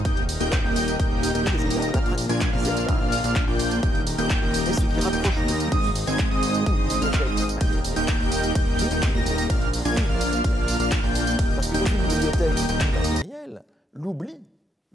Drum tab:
RD |----------------|----------------|----------------|----------------|
HH |xxoxx-oxx-oxx-ox|xxoxx-oxx-oxx-ox|xxoxx-oxx-oxx-ox|xxoxx-oxx-oxx-ox|
TB |x-xxx-xxx-xxx-xx|x-xxx-xxx-xxx-xx|x-xxx-xxx-xxx-xx|x-xxx-xxx-xxx-xx|
CP |----x-------x---|----x-------x---|----x-------x---|----x-------x---|
BD |o---o---o---o---|o---o---o---o---|o---o---o---o---|o---o---o---o---|

RD |x---x---x---x---|x---x---x---x---|x---x---x---x---|
HH |xxoxx-oxx-oxx-ox|xxoxx-oxx-oxx-ox|xxoxx-oxx-oxx-ox|
TB |x-xxx-xxx-xxx-xx|x-xxx-xxx-xxx-xx|x-xxx-xxx-xxx-xx|
CP |----x-------x---|----x-------x---|----x-------x---|
BD |o---o---o---o---|o---o---o---o---|o---o---o---o---|